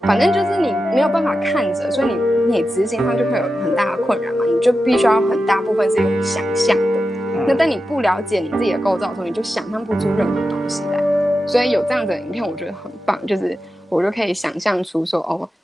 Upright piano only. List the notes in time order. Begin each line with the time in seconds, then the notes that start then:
0.03 G2
2.01 A#3 G4 A#4
2.98 C3
4.92 C4 E4 G4
5.98 G2
8.52 A#3 D4 G4
9.91 G2
10.00 D3
10.09 G3
10.18 A#3
10.27 D4
10.36 A#4